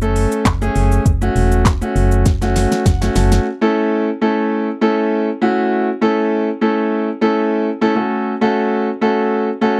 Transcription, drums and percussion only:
0.02 shaker
0.16 open hi-hat, shaker
0.32 shaker
0.45 kick, snare, clap, closed hi-hat, shaker
0.62 shaker
0.76 open hi-hat, shaker
0.92 shaker
1.06 kick, closed hi-hat, shaker
1.22 shaker
1.36 open hi-hat, shaker
1.52 shaker
1.65 kick, snare, clap, closed hi-hat, shaker
1.82 shaker
1.96 open hi-hat, shaker
2.12 shaker
2.26 kick, snare, closed hi-hat, shaker
2.42 snare, shaker
2.56 snare, open hi-hat, shaker
2.72 snare, shaker
2.86 kick, snare, closed hi-hat, shaker
3.02 snare, shaker
3.15 snare, open hi-hat, shaker
3.32 snare, shaker

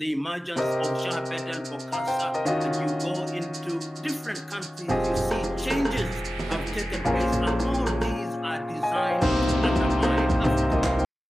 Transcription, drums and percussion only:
0.57 shaker
0.72 shaker
0.84 shaker
0.98 shaker
1.11 shaker
1.25 shaker
1.38 shaker
1.53 shaker
1.65 shaker
1.79 shaker
1.92 shaker
2.07 shaker
2.19 shaker
2.34 shaker
2.46 shaker
2.61 shaker
2.73 shaker
2.88 shaker
3.00 shaker
3.15 shaker
3.27 shaker
3.42 shaker
3.54 shaker
3.69 shaker
3.81 shaker
3.96 shaker
4.09 shaker
4.23 shaker
4.35 shaker
4.50 shaker
4.62 shaker
4.77 shaker
4.89 low conga, shaker
5.04 shaker
5.16 low conga, shaker
5.31 cross-stick, shaker
5.44 high bongo, shaker
5.58 shaker
5.70 cross-stick, low bongo, shaker
5.85 cross-stick, shaker
5.97 low conga, shaker
6.12 shaker
6.25 shaker
6.39 low bongo, shaker
6.52 high bongo, shaker
6.67 shaker
6.79 shaker
6.93 high bongo, shaker
7.06 low conga, shaker
7.20 shaker
7.33 low bongo, low conga, shaker
7.47 cross-stick, shaker
7.60 high bongo, shaker
7.74 shaker
7.87 cross-stick, low bongo, shaker
8.02 cross-stick, shaker
9.22 kick, crash, low conga, shaker
9.37 shaker
9.49 low bongo, low conga, shaker
9.63 cross-stick, shaker
9.76 kick, high bongo, shaker
9.90 shaker
10.03 cross-stick, low bongo, shaker
10.18 cross-stick, shaker
10.30 kick, low conga, shaker
10.44 mid tom, shaker
10.57 shaker
10.72 kick, low bongo, shaker
10.84 kick, clap, high bongo, shaker
10.99 shaker

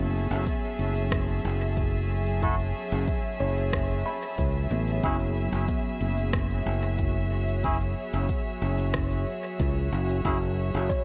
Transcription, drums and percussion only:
0.31 shaker
0.47 kick, shaker
0.96 shaker
1.12 kick, cross-stick, shaker
1.28 shaker
1.61 shaker
1.77 kick, shaker
2.26 shaker
2.42 kick, shaker
2.59 shaker
2.92 shaker
3.07 kick, shaker
3.57 shaker
3.73 kick, cross-stick, shaker
3.90 shaker
4.22 shaker
4.38 kick, shaker
4.87 shaker
5.03 kick, shaker
5.20 shaker
5.52 shaker
5.68 kick, shaker
6.18 shaker
6.33 kick, cross-stick, shaker
6.50 shaker
6.82 shaker
6.98 kick, shaker
7.48 shaker
7.64 kick, shaker
7.81 shaker
8.13 shaker
8.29 kick, shaker
8.78 shaker
8.94 kick, cross-stick, shaker
9.11 shaker
9.44 shaker
9.59 kick, shaker
10.09 shaker
10.25 kick, shaker
10.41 shaker
10.74 shaker
10.90 kick, shaker

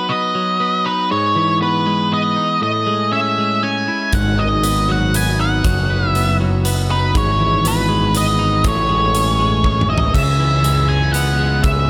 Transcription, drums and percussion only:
4.13 kick, closed hi-hat
4.63 closed hi-hat
5.14 closed hi-hat
5.64 kick, closed hi-hat
6.15 closed hi-hat
6.65 closed hi-hat
7.15 kick, closed hi-hat
7.65 closed hi-hat
8.15 closed hi-hat
8.64 kick, closed hi-hat
9.15 closed hi-hat
9.64 kick
9.81 mid tom
9.98 floor tom
10.14 kick, crash
10.64 closed hi-hat
11.14 closed hi-hat
11.64 kick, closed hi-hat

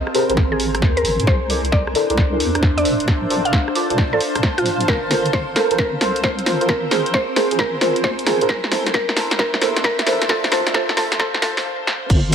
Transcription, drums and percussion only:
0.07 cross-stick
0.15 open hi-hat
0.30 closed hi-hat
0.37 kick, snare
0.60 open hi-hat
0.75 cross-stick, closed hi-hat
0.82 kick, snare
0.97 closed hi-hat
1.05 open hi-hat
1.20 closed hi-hat
1.27 kick, snare
1.50 open hi-hat
1.65 closed hi-hat
1.72 kick, snare
1.87 cross-stick
1.95 open hi-hat
2.10 closed hi-hat
2.18 kick, snare
2.40 open hi-hat
2.55 cross-stick, closed hi-hat
2.63 kick, snare
2.78 closed hi-hat
2.85 open hi-hat
3.00 closed hi-hat
3.08 kick, snare
3.30 open hi-hat
3.45 closed hi-hat
3.53 kick, snare
3.68 cross-stick
3.75 open hi-hat
3.90 closed hi-hat
3.98 kick, snare
4.21 open hi-hat
4.35 cross-stick, closed hi-hat
4.43 kick, snare
4.58 closed hi-hat
4.66 open hi-hat
4.80 closed hi-hat
4.88 kick, snare
5.11 snare, open hi-hat
5.26 closed hi-hat
5.33 kick, snare
5.56 snare, open hi-hat
5.71 closed hi-hat
5.78 kick, snare
6.01 snare, open hi-hat
6.16 closed hi-hat
6.24 kick, snare
6.39 closed hi-hat
6.46 snare, open hi-hat
6.61 closed hi-hat
6.69 kick, snare
6.91 snare, open hi-hat
7.06 closed hi-hat
7.14 kick, snare
7.36 snare, open hi-hat
7.51 closed hi-hat
7.59 kick, snare
7.81 snare, open hi-hat
7.96 closed hi-hat
8.04 kick, snare
8.19 closed hi-hat
8.27 snare, open hi-hat
8.41 closed hi-hat
8.49 kick, snare
8.64 snare
8.72 snare, open hi-hat
8.86 snare, closed hi-hat
8.94 kick, snare
9.09 snare
9.17 snare, open hi-hat
9.31 snare, closed hi-hat
9.39 kick, snare
9.54 snare
9.62 snare, open hi-hat
9.77 snare, closed hi-hat
9.84 kick, snare
9.99 snare, closed hi-hat
10.07 snare, open hi-hat
10.22 snare, closed hi-hat
10.29 kick, snare
10.44 snare, closed hi-hat
10.52 snare, open hi-hat
10.67 snare, closed hi-hat
10.74 kick, snare
10.89 snare
10.97 snare, open hi-hat
11.12 snare, closed hi-hat
11.20 kick, snare
11.34 snare
11.42 snare, open hi-hat
11.57 snare, open hi-hat
11.87 snare
12.10 kick, crash, shaker

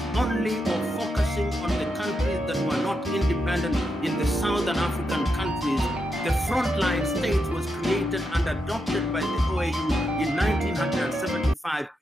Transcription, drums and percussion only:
0.14 kick, closed hi-hat
0.49 closed hi-hat
0.65 snare, closed hi-hat
1.00 closed hi-hat
1.16 kick, closed hi-hat
1.51 closed hi-hat
1.68 kick, snare, closed hi-hat
2.03 snare, closed hi-hat
2.19 kick, closed hi-hat
2.54 closed hi-hat
2.70 snare, closed hi-hat
3.05 closed hi-hat
3.21 kick, closed hi-hat
3.56 closed hi-hat
3.73 kick, snare, closed hi-hat
4.06 closed hi-hat
4.23 kick, closed hi-hat
4.57 closed hi-hat
4.74 snare, closed hi-hat
5.09 closed hi-hat
5.25 kick, closed hi-hat
5.61 closed hi-hat
5.77 kick, snare, closed hi-hat
6.12 snare, closed hi-hat
6.29 kick, closed hi-hat
6.63 closed hi-hat
6.81 snare, closed hi-hat
7.15 closed hi-hat
7.32 kick, closed hi-hat
7.67 closed hi-hat
7.83 snare, closed hi-hat
8.17 snare, closed hi-hat
8.35 kick, closed hi-hat
8.69 closed hi-hat
8.86 snare, closed hi-hat
9.21 closed hi-hat
9.38 kick, closed hi-hat
9.73 closed hi-hat
9.89 kick, snare, closed hi-hat
10.24 closed hi-hat
10.40 kick, closed hi-hat
10.75 closed hi-hat
10.92 snare, closed hi-hat
11.26 closed hi-hat
11.43 kick, closed hi-hat

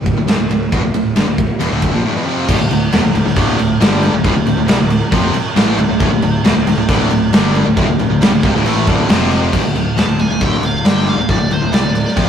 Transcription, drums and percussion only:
0.06 kick, ride
0.28 snare, ride
0.51 ride
0.72 kick, ride
0.94 ride
1.16 snare, ride
1.38 kick, ride
1.60 ride
1.82 kick, ride
2.49 kick, crash
2.71 crash
2.92 snare, crash
3.05 snare
3.15 crash
3.27 snare
3.36 kick, crash
3.59 crash
3.81 snare, crash
4.03 crash
4.24 kick, crash
4.47 crash
4.68 snare, crash
4.90 crash
5.12 kick, crash
5.34 crash
5.56 snare, crash
5.78 crash
6.00 kick, crash
6.22 crash
6.44 snare, crash
6.57 snare
6.67 crash
6.89 kick, crash
7.11 crash
7.33 snare, crash
7.55 crash
7.77 kick, crash
7.99 crash
8.22 snare, crash
8.43 kick, crash
8.56 snare
8.66 crash
8.87 kick, crash
9.09 snare, crash
9.31 crash
9.53 kick, crash
9.75 crash
9.98 snare, crash
10.19 crash
10.41 kick, crash
10.63 crash
10.85 snare, crash
11.07 crash
11.29 kick, crash
11.51 crash
11.73 snare, crash
11.95 crash
12.08 snare
12.17 kick, crash

